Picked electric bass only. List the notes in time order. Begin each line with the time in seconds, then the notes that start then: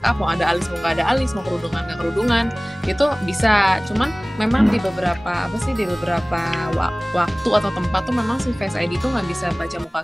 0.06 C#2
0.89 C#2
1.44 A#1
1.72 B1
2.00 C#2
2.28 F#1
3.11 F#1
3.67 F1
3.95 F#1
4.23 G#1
4.51 G#1
5.34 G#1
5.90 G#1
6.17 A#1
6.45 C2
6.73 G#1
7.56 G#1
8.11 F1
8.39 F#1
8.67 G#1
8.95 C#2
9.78 C#2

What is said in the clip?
up mau ada alis mau nggak ada alis mau kerudungan nggak kerudungan itu bisa cuman memang Hmm. di beberapa apa sih di beberapa wa- waktu atau tempat tuh memang si Face ID tuh nggak bisa baca muka